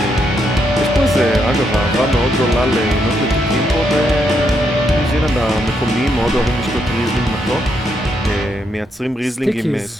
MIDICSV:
0, 0, Header, 1, 7, 480
1, 0, Start_track
1, 0, Key_signature, 2, "minor"
1, 0, Tempo, 393701
1, 697, Time_signature, 4, 2, 24, 8
1, 11123, End_track
2, 0, Start_track
2, 0, Title_t, "Lead electric guitar"
2, 0, Program_c, 0, 29
2, 0, Note_on_c, 0, 80, 111
2, 195, Note_off_c, 0, 80, 0
2, 237, Note_on_c, 0, 78, 78
2, 709, Note_on_c, 0, 74, 83
2, 720, Note_off_c, 0, 78, 0
2, 1610, Note_off_c, 0, 74, 0
2, 2124, Note_on_c, 0, 71, 76
2, 2350, Note_off_c, 0, 71, 0
2, 2361, Note_on_c, 0, 76, 89
2, 3054, Note_on_c, 0, 78, 113
2, 3104, Note_off_c, 0, 76, 0
2, 3518, Note_on_c, 0, 76, 98
2, 3563, Note_off_c, 0, 78, 0
2, 3991, Note_off_c, 0, 76, 0
2, 4005, Note_on_c, 0, 76, 76
2, 4478, Note_off_c, 0, 76, 0
2, 4483, Note_on_c, 0, 74, 92
2, 6132, Note_off_c, 0, 74, 0
2, 11123, End_track
3, 0, Start_track
3, 0, Title_t, "Distorted electric guitar"
3, 0, Program_c, 1, 30
3, 0, Note_on_c, 1, 47, 74
3, 0, Note_on_c, 1, 54, 80
3, 0, Note_on_c, 1, 59, 90
3, 672, Note_off_c, 1, 47, 0
3, 684, Note_off_c, 1, 54, 0
3, 687, Note_on_c, 1, 47, 99
3, 688, Note_off_c, 1, 59, 0
3, 704, Note_on_c, 1, 54, 87
3, 712, Note_on_c, 1, 59, 101
3, 1621, Note_off_c, 1, 47, 0
3, 1636, Note_off_c, 1, 54, 0
3, 1636, Note_on_c, 1, 47, 75
3, 1646, Note_off_c, 1, 59, 0
3, 1651, Note_on_c, 1, 54, 86
3, 1662, Note_on_c, 1, 59, 94
3, 2586, Note_off_c, 1, 47, 0
3, 2593, Note_off_c, 1, 54, 0
3, 2599, Note_off_c, 1, 59, 0
3, 2599, Note_on_c, 1, 45, 90
3, 2618, Note_on_c, 1, 52, 90
3, 2624, Note_on_c, 1, 57, 104
3, 3536, Note_off_c, 1, 45, 0
3, 3550, Note_on_c, 1, 45, 69
3, 3553, Note_off_c, 1, 52, 0
3, 3558, Note_off_c, 1, 57, 0
3, 3567, Note_on_c, 1, 52, 78
3, 3581, Note_on_c, 1, 57, 95
3, 4498, Note_off_c, 1, 45, 0
3, 4503, Note_on_c, 1, 47, 100
3, 4509, Note_off_c, 1, 52, 0
3, 4516, Note_off_c, 1, 57, 0
3, 4520, Note_on_c, 1, 54, 99
3, 4533, Note_on_c, 1, 59, 97
3, 5447, Note_off_c, 1, 47, 0
3, 5459, Note_off_c, 1, 54, 0
3, 5461, Note_on_c, 1, 47, 76
3, 5472, Note_off_c, 1, 59, 0
3, 5473, Note_on_c, 1, 54, 81
3, 5492, Note_on_c, 1, 59, 78
3, 6417, Note_off_c, 1, 47, 0
3, 6423, Note_off_c, 1, 54, 0
3, 6432, Note_off_c, 1, 59, 0
3, 6434, Note_on_c, 1, 47, 87
3, 6437, Note_on_c, 1, 54, 93
3, 6444, Note_on_c, 1, 59, 104
3, 6667, Note_off_c, 1, 47, 0
3, 6670, Note_off_c, 1, 54, 0
3, 6672, Note_on_c, 1, 47, 79
3, 6675, Note_on_c, 1, 54, 81
3, 6679, Note_off_c, 1, 59, 0
3, 6684, Note_on_c, 1, 59, 91
3, 6918, Note_off_c, 1, 47, 0
3, 6923, Note_on_c, 1, 47, 85
3, 6924, Note_off_c, 1, 54, 0
3, 6929, Note_on_c, 1, 54, 90
3, 6932, Note_off_c, 1, 59, 0
3, 6937, Note_on_c, 1, 59, 94
3, 7160, Note_off_c, 1, 47, 0
3, 7164, Note_off_c, 1, 54, 0
3, 7165, Note_on_c, 1, 47, 87
3, 7166, Note_off_c, 1, 59, 0
3, 7169, Note_on_c, 1, 54, 88
3, 7171, Note_on_c, 1, 59, 89
3, 7407, Note_off_c, 1, 47, 0
3, 7412, Note_off_c, 1, 54, 0
3, 7412, Note_on_c, 1, 47, 84
3, 7417, Note_on_c, 1, 54, 94
3, 7419, Note_off_c, 1, 59, 0
3, 7424, Note_on_c, 1, 59, 94
3, 7644, Note_off_c, 1, 59, 0
3, 7646, Note_off_c, 1, 47, 0
3, 7646, Note_off_c, 1, 54, 0
3, 7649, Note_on_c, 1, 59, 80
3, 7650, Note_on_c, 1, 47, 67
3, 7651, Note_on_c, 1, 54, 70
3, 7886, Note_off_c, 1, 47, 0
3, 7891, Note_on_c, 1, 47, 102
3, 7895, Note_off_c, 1, 54, 0
3, 7897, Note_off_c, 1, 59, 0
3, 7900, Note_on_c, 1, 54, 96
3, 7902, Note_on_c, 1, 59, 106
3, 8132, Note_off_c, 1, 54, 0
3, 8133, Note_off_c, 1, 47, 0
3, 8137, Note_on_c, 1, 47, 82
3, 8137, Note_on_c, 1, 54, 78
3, 8139, Note_off_c, 1, 59, 0
3, 8144, Note_on_c, 1, 59, 91
3, 8362, Note_off_c, 1, 47, 0
3, 8370, Note_off_c, 1, 59, 0
3, 8371, Note_off_c, 1, 54, 0
3, 8377, Note_on_c, 1, 47, 81
3, 8385, Note_on_c, 1, 54, 90
3, 8385, Note_on_c, 1, 59, 90
3, 8602, Note_off_c, 1, 47, 0
3, 8602, Note_off_c, 1, 54, 0
3, 8605, Note_off_c, 1, 59, 0
3, 8617, Note_on_c, 1, 47, 71
3, 8617, Note_on_c, 1, 54, 86
3, 8620, Note_on_c, 1, 59, 90
3, 8833, Note_off_c, 1, 47, 0
3, 8843, Note_off_c, 1, 54, 0
3, 8848, Note_on_c, 1, 47, 81
3, 8850, Note_off_c, 1, 59, 0
3, 8858, Note_on_c, 1, 54, 86
3, 8864, Note_on_c, 1, 59, 97
3, 9075, Note_off_c, 1, 47, 0
3, 9077, Note_off_c, 1, 54, 0
3, 9085, Note_off_c, 1, 59, 0
3, 9089, Note_on_c, 1, 47, 82
3, 9091, Note_on_c, 1, 54, 90
3, 9100, Note_on_c, 1, 59, 97
3, 9314, Note_off_c, 1, 47, 0
3, 9322, Note_off_c, 1, 54, 0
3, 9322, Note_off_c, 1, 59, 0
3, 9329, Note_on_c, 1, 47, 85
3, 9336, Note_on_c, 1, 54, 92
3, 9337, Note_on_c, 1, 59, 89
3, 9551, Note_off_c, 1, 47, 0
3, 9564, Note_off_c, 1, 54, 0
3, 9564, Note_off_c, 1, 59, 0
3, 9566, Note_on_c, 1, 47, 74
3, 9578, Note_on_c, 1, 54, 70
3, 9578, Note_on_c, 1, 59, 79
3, 9804, Note_off_c, 1, 47, 0
3, 9805, Note_off_c, 1, 54, 0
3, 9814, Note_off_c, 1, 59, 0
3, 9819, Note_on_c, 1, 47, 87
3, 9819, Note_on_c, 1, 54, 89
3, 9829, Note_on_c, 1, 59, 94
3, 10027, Note_off_c, 1, 47, 0
3, 10038, Note_off_c, 1, 54, 0
3, 10042, Note_on_c, 1, 47, 83
3, 10047, Note_off_c, 1, 59, 0
3, 10053, Note_on_c, 1, 54, 79
3, 10062, Note_on_c, 1, 59, 86
3, 10242, Note_off_c, 1, 47, 0
3, 10248, Note_off_c, 1, 54, 0
3, 10252, Note_off_c, 1, 59, 0
3, 11123, End_track
4, 0, Start_track
4, 0, Title_t, "Distorted electric guitar"
4, 0, Program_c, 2, 30
4, 0, Note_on_c, 2, 47, 64
4, 0, Note_on_c, 2, 54, 80
4, 0, Note_on_c, 2, 59, 75
4, 189, Note_off_c, 2, 47, 0
4, 195, Note_off_c, 2, 59, 0
4, 203, Note_on_c, 2, 47, 82
4, 205, Note_off_c, 2, 54, 0
4, 222, Note_on_c, 2, 54, 87
4, 242, Note_on_c, 2, 59, 104
4, 666, Note_off_c, 2, 47, 0
4, 681, Note_on_c, 2, 47, 88
4, 684, Note_off_c, 2, 54, 0
4, 694, Note_off_c, 2, 59, 0
4, 701, Note_on_c, 2, 54, 93
4, 718, Note_on_c, 2, 59, 95
4, 1868, Note_off_c, 2, 59, 0
4, 1869, Note_off_c, 2, 47, 0
4, 1879, Note_off_c, 2, 54, 0
4, 1883, Note_on_c, 2, 59, 89
4, 1903, Note_on_c, 2, 54, 84
4, 1919, Note_on_c, 2, 47, 60
4, 2094, Note_off_c, 2, 47, 0
4, 2108, Note_on_c, 2, 47, 85
4, 2112, Note_off_c, 2, 59, 0
4, 2118, Note_off_c, 2, 54, 0
4, 2132, Note_on_c, 2, 54, 87
4, 2143, Note_on_c, 2, 59, 85
4, 2580, Note_off_c, 2, 47, 0
4, 2585, Note_on_c, 2, 45, 96
4, 2595, Note_off_c, 2, 54, 0
4, 2601, Note_off_c, 2, 59, 0
4, 2602, Note_on_c, 2, 52, 95
4, 2621, Note_on_c, 2, 57, 110
4, 3765, Note_off_c, 2, 57, 0
4, 3778, Note_off_c, 2, 45, 0
4, 3779, Note_on_c, 2, 57, 87
4, 3780, Note_off_c, 2, 52, 0
4, 3795, Note_on_c, 2, 52, 72
4, 3812, Note_on_c, 2, 45, 74
4, 3996, Note_off_c, 2, 45, 0
4, 4011, Note_on_c, 2, 45, 86
4, 4017, Note_off_c, 2, 57, 0
4, 4018, Note_off_c, 2, 52, 0
4, 4033, Note_on_c, 2, 52, 82
4, 4054, Note_on_c, 2, 57, 98
4, 4486, Note_off_c, 2, 45, 0
4, 4491, Note_on_c, 2, 47, 90
4, 4503, Note_off_c, 2, 52, 0
4, 4513, Note_off_c, 2, 57, 0
4, 4516, Note_on_c, 2, 54, 88
4, 4530, Note_on_c, 2, 59, 105
4, 5690, Note_off_c, 2, 47, 0
4, 5695, Note_off_c, 2, 59, 0
4, 5703, Note_off_c, 2, 54, 0
4, 5710, Note_on_c, 2, 59, 89
4, 5731, Note_on_c, 2, 54, 76
4, 5743, Note_on_c, 2, 47, 64
4, 5930, Note_off_c, 2, 47, 0
4, 5941, Note_off_c, 2, 59, 0
4, 5944, Note_on_c, 2, 47, 71
4, 5945, Note_off_c, 2, 54, 0
4, 5959, Note_on_c, 2, 54, 82
4, 5981, Note_on_c, 2, 59, 87
4, 6418, Note_off_c, 2, 47, 0
4, 6426, Note_off_c, 2, 54, 0
4, 6437, Note_off_c, 2, 59, 0
4, 11123, End_track
5, 0, Start_track
5, 0, Title_t, "Overdriven electric guitar"
5, 0, Program_c, 3, 29
5, 0, Note_on_c, 3, 47, 78
5, 0, Note_on_c, 3, 54, 87
5, 0, Note_on_c, 3, 59, 97
5, 665, Note_off_c, 3, 47, 0
5, 678, Note_off_c, 3, 59, 0
5, 683, Note_off_c, 3, 54, 0
5, 1398, Note_on_c, 3, 59, 110
5, 1417, Note_on_c, 3, 54, 101
5, 1435, Note_on_c, 3, 47, 79
5, 2584, Note_off_c, 3, 47, 0
5, 2586, Note_off_c, 3, 59, 0
5, 2596, Note_off_c, 3, 54, 0
5, 3306, Note_on_c, 3, 57, 109
5, 3324, Note_on_c, 3, 52, 96
5, 3343, Note_on_c, 3, 45, 84
5, 4496, Note_off_c, 3, 45, 0
5, 4498, Note_off_c, 3, 57, 0
5, 4507, Note_off_c, 3, 52, 0
5, 5216, Note_on_c, 3, 59, 97
5, 5234, Note_on_c, 3, 54, 96
5, 5250, Note_on_c, 3, 47, 81
5, 6409, Note_off_c, 3, 47, 0
5, 6414, Note_off_c, 3, 59, 0
5, 6417, Note_off_c, 3, 54, 0
5, 11123, End_track
6, 0, Start_track
6, 0, Title_t, "Picked electric bass"
6, 0, Program_c, 4, 34
6, 0, Note_on_c, 4, 35, 88
6, 124, Note_off_c, 4, 35, 0
6, 214, Note_on_c, 4, 40, 104
6, 407, Note_off_c, 4, 40, 0
6, 459, Note_on_c, 4, 35, 89
6, 650, Note_off_c, 4, 35, 0
6, 692, Note_on_c, 4, 35, 106
6, 885, Note_off_c, 4, 35, 0
6, 930, Note_on_c, 4, 35, 84
6, 1123, Note_off_c, 4, 35, 0
6, 1164, Note_on_c, 4, 42, 96
6, 1551, Note_off_c, 4, 42, 0
6, 1651, Note_on_c, 4, 35, 96
6, 2034, Note_off_c, 4, 35, 0
6, 2128, Note_on_c, 4, 40, 99
6, 2321, Note_off_c, 4, 40, 0
6, 2371, Note_on_c, 4, 35, 94
6, 2562, Note_off_c, 4, 35, 0
6, 2596, Note_on_c, 4, 33, 105
6, 2793, Note_off_c, 4, 33, 0
6, 2844, Note_on_c, 4, 33, 88
6, 3037, Note_off_c, 4, 33, 0
6, 3074, Note_on_c, 4, 40, 102
6, 3463, Note_off_c, 4, 40, 0
6, 3555, Note_on_c, 4, 33, 99
6, 3942, Note_off_c, 4, 33, 0
6, 4035, Note_on_c, 4, 38, 95
6, 4230, Note_off_c, 4, 38, 0
6, 4277, Note_on_c, 4, 33, 96
6, 4471, Note_off_c, 4, 33, 0
6, 4506, Note_on_c, 4, 35, 99
6, 4705, Note_off_c, 4, 35, 0
6, 4745, Note_on_c, 4, 35, 100
6, 4943, Note_off_c, 4, 35, 0
6, 4996, Note_on_c, 4, 42, 98
6, 5382, Note_off_c, 4, 42, 0
6, 5473, Note_on_c, 4, 35, 104
6, 5861, Note_off_c, 4, 35, 0
6, 5961, Note_on_c, 4, 40, 93
6, 6153, Note_off_c, 4, 40, 0
6, 6193, Note_on_c, 4, 35, 89
6, 6389, Note_off_c, 4, 35, 0
6, 6445, Note_on_c, 4, 35, 87
6, 6650, Note_off_c, 4, 35, 0
6, 6676, Note_on_c, 4, 35, 90
6, 6885, Note_off_c, 4, 35, 0
6, 6921, Note_on_c, 4, 35, 81
6, 7334, Note_off_c, 4, 35, 0
6, 7409, Note_on_c, 4, 35, 85
6, 7613, Note_off_c, 4, 35, 0
6, 7642, Note_on_c, 4, 35, 88
6, 7849, Note_off_c, 4, 35, 0
6, 7891, Note_on_c, 4, 35, 78
6, 8095, Note_off_c, 4, 35, 0
6, 8111, Note_on_c, 4, 35, 83
6, 8324, Note_off_c, 4, 35, 0
6, 8382, Note_on_c, 4, 35, 88
6, 8582, Note_off_c, 4, 35, 0
6, 8607, Note_on_c, 4, 35, 85
6, 8814, Note_off_c, 4, 35, 0
6, 8857, Note_on_c, 4, 35, 81
6, 9061, Note_off_c, 4, 35, 0
6, 9096, Note_on_c, 4, 35, 81
6, 9301, Note_off_c, 4, 35, 0
6, 9334, Note_on_c, 4, 35, 75
6, 9541, Note_off_c, 4, 35, 0
6, 9584, Note_on_c, 4, 35, 84
6, 9787, Note_off_c, 4, 35, 0
6, 9823, Note_on_c, 4, 47, 82
6, 10027, Note_off_c, 4, 47, 0
6, 10064, Note_on_c, 4, 35, 77
6, 10285, Note_off_c, 4, 35, 0
6, 11123, End_track
7, 0, Start_track
7, 0, Title_t, "Drums"
7, 217, Note_on_c, 9, 36, 100
7, 218, Note_on_c, 9, 49, 63
7, 338, Note_off_c, 9, 36, 0
7, 340, Note_off_c, 9, 49, 0
7, 458, Note_on_c, 9, 38, 119
7, 580, Note_off_c, 9, 38, 0
7, 693, Note_on_c, 9, 36, 118
7, 694, Note_on_c, 9, 49, 65
7, 815, Note_off_c, 9, 36, 0
7, 816, Note_off_c, 9, 49, 0
7, 933, Note_on_c, 9, 38, 126
7, 1055, Note_off_c, 9, 38, 0
7, 1165, Note_on_c, 9, 49, 64
7, 1167, Note_on_c, 9, 36, 110
7, 1287, Note_off_c, 9, 49, 0
7, 1289, Note_off_c, 9, 36, 0
7, 1404, Note_on_c, 9, 38, 118
7, 1526, Note_off_c, 9, 38, 0
7, 1647, Note_on_c, 9, 36, 121
7, 1647, Note_on_c, 9, 49, 70
7, 1769, Note_off_c, 9, 36, 0
7, 1769, Note_off_c, 9, 49, 0
7, 1883, Note_on_c, 9, 38, 114
7, 2005, Note_off_c, 9, 38, 0
7, 2120, Note_on_c, 9, 49, 64
7, 2123, Note_on_c, 9, 36, 108
7, 2242, Note_off_c, 9, 49, 0
7, 2245, Note_off_c, 9, 36, 0
7, 2366, Note_on_c, 9, 38, 127
7, 2488, Note_off_c, 9, 38, 0
7, 2597, Note_on_c, 9, 36, 123
7, 2600, Note_on_c, 9, 49, 65
7, 2719, Note_off_c, 9, 36, 0
7, 2722, Note_off_c, 9, 49, 0
7, 2845, Note_on_c, 9, 38, 118
7, 2967, Note_off_c, 9, 38, 0
7, 3076, Note_on_c, 9, 36, 113
7, 3079, Note_on_c, 9, 49, 65
7, 3198, Note_off_c, 9, 36, 0
7, 3201, Note_off_c, 9, 49, 0
7, 3323, Note_on_c, 9, 38, 119
7, 3445, Note_off_c, 9, 38, 0
7, 3552, Note_on_c, 9, 36, 113
7, 3552, Note_on_c, 9, 49, 77
7, 3673, Note_off_c, 9, 36, 0
7, 3674, Note_off_c, 9, 49, 0
7, 3790, Note_on_c, 9, 38, 116
7, 3912, Note_off_c, 9, 38, 0
7, 4029, Note_on_c, 9, 49, 66
7, 4031, Note_on_c, 9, 36, 108
7, 4151, Note_off_c, 9, 49, 0
7, 4153, Note_off_c, 9, 36, 0
7, 4274, Note_on_c, 9, 38, 122
7, 4396, Note_off_c, 9, 38, 0
7, 4511, Note_on_c, 9, 36, 127
7, 4520, Note_on_c, 9, 49, 67
7, 4633, Note_off_c, 9, 36, 0
7, 4642, Note_off_c, 9, 49, 0
7, 4764, Note_on_c, 9, 38, 122
7, 4886, Note_off_c, 9, 38, 0
7, 4992, Note_on_c, 9, 36, 113
7, 4996, Note_on_c, 9, 49, 62
7, 5114, Note_off_c, 9, 36, 0
7, 5118, Note_off_c, 9, 49, 0
7, 5237, Note_on_c, 9, 38, 120
7, 5359, Note_off_c, 9, 38, 0
7, 5475, Note_on_c, 9, 36, 123
7, 5483, Note_on_c, 9, 38, 76
7, 5597, Note_off_c, 9, 36, 0
7, 5605, Note_off_c, 9, 38, 0
7, 5960, Note_on_c, 9, 36, 106
7, 5969, Note_on_c, 9, 45, 95
7, 6082, Note_off_c, 9, 36, 0
7, 6091, Note_off_c, 9, 45, 0
7, 6209, Note_on_c, 9, 43, 105
7, 6331, Note_off_c, 9, 43, 0
7, 6440, Note_on_c, 9, 46, 60
7, 6441, Note_on_c, 9, 36, 118
7, 6562, Note_off_c, 9, 46, 0
7, 6563, Note_off_c, 9, 36, 0
7, 6698, Note_on_c, 9, 38, 106
7, 6801, Note_on_c, 9, 36, 76
7, 6820, Note_off_c, 9, 38, 0
7, 6914, Note_on_c, 9, 46, 57
7, 6919, Note_off_c, 9, 36, 0
7, 6919, Note_on_c, 9, 36, 90
7, 7036, Note_off_c, 9, 46, 0
7, 7041, Note_off_c, 9, 36, 0
7, 7169, Note_on_c, 9, 38, 106
7, 7291, Note_off_c, 9, 38, 0
7, 7405, Note_on_c, 9, 36, 117
7, 7407, Note_on_c, 9, 46, 60
7, 7527, Note_off_c, 9, 36, 0
7, 7529, Note_off_c, 9, 46, 0
7, 7653, Note_on_c, 9, 38, 102
7, 7775, Note_off_c, 9, 38, 0
7, 7890, Note_on_c, 9, 36, 94
7, 7894, Note_on_c, 9, 46, 50
7, 8012, Note_off_c, 9, 36, 0
7, 8016, Note_off_c, 9, 46, 0
7, 8138, Note_on_c, 9, 38, 104
7, 8255, Note_on_c, 9, 36, 67
7, 8260, Note_off_c, 9, 38, 0
7, 8377, Note_off_c, 9, 36, 0
7, 8377, Note_on_c, 9, 36, 83
7, 8384, Note_on_c, 9, 46, 54
7, 8499, Note_off_c, 9, 36, 0
7, 8506, Note_off_c, 9, 46, 0
7, 8620, Note_on_c, 9, 38, 105
7, 8737, Note_on_c, 9, 36, 77
7, 8742, Note_off_c, 9, 38, 0
7, 8858, Note_off_c, 9, 36, 0
7, 8861, Note_on_c, 9, 36, 93
7, 8870, Note_on_c, 9, 46, 55
7, 8983, Note_off_c, 9, 36, 0
7, 8992, Note_off_c, 9, 46, 0
7, 9111, Note_on_c, 9, 38, 99
7, 9233, Note_off_c, 9, 38, 0
7, 9340, Note_on_c, 9, 46, 48
7, 9341, Note_on_c, 9, 36, 94
7, 9461, Note_off_c, 9, 46, 0
7, 9463, Note_off_c, 9, 36, 0
7, 9577, Note_on_c, 9, 38, 103
7, 9699, Note_off_c, 9, 38, 0
7, 9818, Note_on_c, 9, 36, 84
7, 9819, Note_on_c, 9, 38, 49
7, 9940, Note_off_c, 9, 36, 0
7, 9940, Note_off_c, 9, 38, 0
7, 10061, Note_on_c, 9, 36, 101
7, 10068, Note_on_c, 9, 57, 79
7, 10183, Note_off_c, 9, 36, 0
7, 10190, Note_off_c, 9, 57, 0
7, 11123, End_track
0, 0, End_of_file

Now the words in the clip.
יש פה איזה, אגב, אהבה מאוד גדולה ליינות מתוקים פה בניו זילנד, המקומיים מאוד אוהבים לשתות ריזלינג מתוק. אה, מייצרים ריזלינג עם...